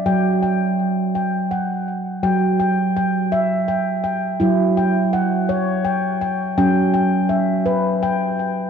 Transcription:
<<
  \new Staff \with { instrumentName = "Handpan" } { \time 6/8 \key e \mixolydian \tempo 4. = 55 << { <d'' e'' g''>8 g''4 g''8 fis''4 | g''8 g''8 g''4 g''8 g''8~ | g''8 g''8 fis''4 g''8 g''8 | g''8 g''8 e''4 g''4 | } \\ { r2. | fis4 r8 e''4 r8 | e'4 r8 cis''4 r8 | cis'4 r8 b'4 r8 | } >> }
  \new Staff \with { instrumentName = "Handpan" } { \clef bass \time 6/8 \key e \mixolydian fis2. | r2. | fis2. | fis2. | }
>>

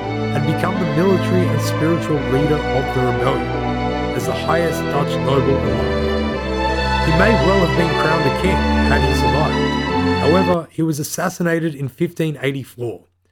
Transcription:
<<
  \new Staff \with { instrumentName = "Violin section" } { \time 3/4 \key d \mixolydian \tempo 4 = 85 fis''4 e''4 d''4 | fis''4. g''8 fis''4 | e''4 c''4 b'4 | a''4. b''8 a''4 |
a''4. b''8 a''4 | }
  \new Staff \with { instrumentName = "Violin section" } { \time 3/4 \key d \mixolydian a'2 b'8 c''8 | b'4 a'8 g'8 b'4 | g'4 a'8 b'8 d''4 | c''8 e''4. d''8 c''8 |
b'8 a'4. fis'4 | }
  \new Staff \with { instrumentName = "Viola section" } { \time 3/4 \key d \mixolydian << { a'8 b'8 c''8 c''4. | b'2 a'4 | g'8 b'8 a'4 g'8 g'8 | a'8 b'8 c''8 g'8 a'4 |
fis'8 g'8 a'4 a'4 | } \\ { d'4 c'4 d'8 e'8 | d'8 d'8 fis'8 e'8 d'8 d'8 | e'2. | e'2 fis'8 e'8 |
d'4 c'2 | } >> }
  \new Staff \with { instrumentName = "Cello section" } { \clef bass \time 3/4 \key d \mixolydian a,2. | b,2. | e,2 d,4 | c,2. |
d,2 fis,4 | }
  \new Staff \with { instrumentName = "Double bass section" } { \clef bass \time 3/4 \key d \mixolydian a,,2. | b,,2. | e,,2 d,4 | c,2. |
d,2 fis,,4 | }
>>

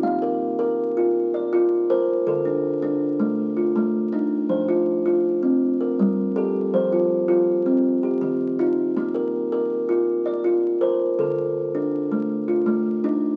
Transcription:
\new Staff \with { instrumentName = "Kalimba" } { \time 12/8 \key bes \major \tempo 4. = 108 << { <f' f''>8 bes'4. r4. d''4. c''4 | a'8 d'4. r4. f'4. ees'4 | c''8 f'4. r4. bes'4. a'4 | c''8 f'4. r4. g'4. f'4~ |
f'8 bes'4. r4. d''4. c''4 | a'4. r2 f'4. ees'4 | } \\ { bes4 r8 bes'4 f'4 r8 f'4 bes'4 | d4 r8 d'4 a4 r8 a4 d'4 | f4 r8 f'4 c'8 r4 g4 g'4 | f4 r8 f'4 c'8 r4 ees4 ees'4 |
bes4 r8 bes'4 f'4 r8 f'4 bes'4 | d4 r8 d'4 a4 r8 a4 d'4 | } >> }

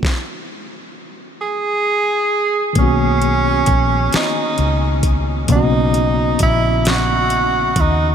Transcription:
<<
  \new Staff \with { instrumentName = "Tenor saxophone" } { \time 6/8 \key b \major \tempo 4. = 44 r4. gis'4. | cis'4. dis'4 r8 | dis'4 e'8 fis'4 dis'8 | }
  \new Staff \with { instrumentName = "Tine electric piano" } { \time 6/8 \key b \major r2. | <dis ais b cis' fis'>2. | <cis ais b cis' fis'>2. | }
  \new Staff \with { instrumentName = "Fingered electric bass" } { \clef bass \time 6/8 \key b \major r2. | b,,4 ais,,8 r8 cis,4 | b,,4 ais,,4. dis,8 | }
  \new DrumStaff \with { instrumentName = "Drums" } \drummode { \time 6/8 <bd sn>4. r4. | <hh bd>8 hh8 <hh bd>8 <hh sn>8 hh8 <hh bd>8 | <hh bd>8 hh8 <hh bd>8 <hh sn>8 hh8 <hh bd>8 | }
>>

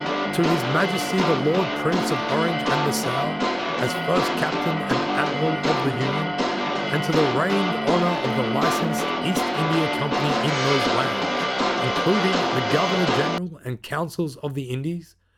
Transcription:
<<
  \new Staff \with { instrumentName = "Distorted electric guitar" } { \clef bass \time 4/4 \key c \lydian \tempo 4 = 161 <g, d g>8 <g, d>8 <g, d>8 <g, d g>8 <g, d>8 <g, d>8 <g, d g>8 <g, d>8 | <d a d'>8 <d a>8 <d a>8 <d a d'>8 <d a>8 <d a>8 <d a d'>8 <d a>8 | <e, b, e>8 <e, b,>8 <e, b,>8 <e, b, e>8 <e, b,>8 <e, b,>8 <e, b, e>8 <e, b,>8 | <g, d g>8 <g, d>8 <g, d>8 <g, d g>8 <g, d>8 <g, d>8 <g, d g>8 <g, d>8 |
<g, d g>8 <g, d>8 <g, d>8 <g, d g>8 <g, d>8 <g, d>8 <g, d g>8 <g, d>8 | <d a d'>8 <d a>8 <d a>8 <d a d'>8 <d a>8 <d a>8 <d a d'>8 <d a>8 | <e, b, e>8 <e, b,>8 <e, b,>8 <e, b, e>8 <d a d'>8 <d a>8 <d a d'>8 <d a>8 | <c g c'>8 <c g c'>8 <c g c'>8 <c g c'>8 <c g c'>8 <c g c'>8 <c g c'>8 <c g c'>8 |
<c g c'>8 <c g c'>8 <c g c'>8 <c g c'>8 <c g c'>8 <c g c'>8 <c g c'>8 <g, d g>8 | }
  \new Staff \with { instrumentName = "Overdriven electric guitar" } { \clef bass \time 4/4 \key c \lydian <g, d g>8 <g, d>8 <g, d>8 <g, d g>8 <g, d>8 <g, d>8 <g, d g>8 <g, d>8 | <d a d'>8 <d a>8 <d a>8 <d a d'>8 <d a>8 <d a>8 <d a d'>8 <d a>8 | <e, b, e>8 <e, b,>8 <e, b,>8 <e, b, e>8 <e, b,>8 <e, b,>8 <e, b, e>8 <e, b,>8 | <g, d g>8 <g, d>8 <g, d>8 <g, d g>8 <g, d>8 <g, d>8 <g, d g>8 <g, d>8 |
<g, d g>8 <g, d>8 <g, d>8 <g, d g>8 <g, d>8 <g, d>8 <g, d g>8 <g, d>8 | <d a d'>8 <d a>8 <d a>8 <d a d'>8 <d a>8 <d a>8 <d a d'>8 <d a>8 | <e, b, e>8 <e, b,>8 <e, b,>8 <e, b, e>8 <d a d'>8 <d a>8 <d a d'>8 <d a>8 | r1 |
r1 | }
  \new Staff \with { instrumentName = "Picked electric bass" } { \clef bass \time 4/4 \key c \lydian g,,8 g,,8 g,,8 g,,8 c,4 e,,8 cis,8 | d,8 d,8 d,8 a,8 d,8 d,8 c8 d,8 | e,,8 e,,8 e,,8 e,,8 a,,4 d,8 e,,8 | g,,8 g,,8 g,,8 d,8 g,,8 g,,8 e,8 g,,8 |
g,,8 g,,8 g,,8 g,,8 c,4 e,,8 c,8 | d,8 d,8 d,8 a,8 d,8 d,8 c8 d,8 | e,,8 e,,8 e,,8 cis,8 d,4 c,8 d,8 | c,8 c,8 c,8 c,8 g,,8 c,8 c,8 c,8 |
c,8 c,8 c,8 e,8 c,8 c,8 a,,8 g,,8 | }
  \new DrumStaff \with { instrumentName = "Drums" } \drummode { \time 4/4 <cymc bd>4 <cymc sn>8. bd16 <cymc bd>4 <cymc sn>8 bd8 | <cymc bd>4 <cymc sn>8. bd16 <cymc bd>4 <cymc sn>8 bd8 | <cymc bd>4 <cymc sn>8. bd16 <cymc bd>4 <cymc sn>8 sn8 | <cymc bd>4 <cymc sn>8. bd16 <cymc bd>4 <cymc sn>8 bd8 |
<cymc bd>4 <cymc sn>8. bd16 <cymc bd>4 <cymc sn>8 bd8 | <cymc bd>4 <cymc sn>8. bd16 <cymc bd>4 <cymc sn>8 bd8 | <cymc bd>4 <cymc sn>8. bd16 <cymc bd>4 sn8 sn8 | <cymc bd>8 cymc8 <cymc sn>8 <cymc bd>8 <cymc bd>8 <cymc bd>8 <cymc sn>8 <cymc bd>8 |
<cymc bd>8 cymc8 <cymc sn>8 <cymc bd>8 <cymc bd>8 <cymc bd>8 <cymc sn>8 <cymc bd>8 | }
>>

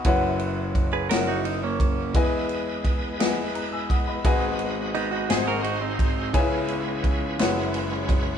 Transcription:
<<
  \new Staff \with { instrumentName = "Grand piano" } { \time 6/8 \key fis \mixolydian \tempo 4. = 57 << { dis'''16 r2 r8. | r2 <ais'' fis'''>16 <gis'' e'''>16 <fis'' dis'''>16 <dis'' b''>16~ | <dis'' b''>16 r2 r8. | r2. | } \\ { <e' fis' b' cis'' fis''>4. <e' fis' gis' ais' cis'' fis''>4. | <e' gis' b' dis'' gis''>4. <e' gis' b' dis'' fis'' gis''>4. | <fis' gis' b' dis'' gis''>4. <fis' gis' bis' dis'' gis''>4. | <dis' e' gis' b' cis'' gis''>4. <e' gis' b' cis'' fis''>4. | } >> }
  \new Staff \with { instrumentName = "Grand piano" } { \clef bass \time 6/8 \key fis \mixolydian <fis,, fis,>4. <fis,, fis,>4. | <e, e>2. | <gis,, gis,>4. <gis,, gis,>4. | <cis, cis>4. <fis,, fis,>4. | }
  \new Staff \with { instrumentName = "Clean electric guitar" } { \time 6/8 \key fis \mixolydian r4 r16 <gis' b'>16 <fis' ais'>16 <dis' fis'>16 dis'16 <ais cis'>8. | r2. | r4 <b dis'>16 <dis' fis'>16 gis'16 <fis' ais'>16 <dis' fis'>16 <bis dis'>8. | r2. | }
  \new Staff \with { instrumentName = "Tonewheel organ" } { \time 6/8 \key fis \mixolydian r2. | <gis b e' ais' b' dis''>2. | <gis b dis' fis' b'>4. <gis bis dis' fis' b' bis'>4. | <gis b cis' e' b'>4. <gis cis' e' fis' ais' b'>4. | }
  \new DrumStaff \with { instrumentName = "Drums" } \drummode { \time 6/8 <bd cymr>8 cymr8 <bd cymr>8 <cymr sn>8 cymr8 <bd cymr>8 | <bd cymr>8 cymr8 <bd cymr>8 <cymr sn>8 cymr8 <bd cymr>8 | <bd cymr>8 cymr8 cymr8 <cymr sn>8 cymr8 <bd cymr>8 | <bd cymr>8 cymr8 <bd cymr>8 <cymr sn>8 cymr8 <bd cymr>8 | }
>>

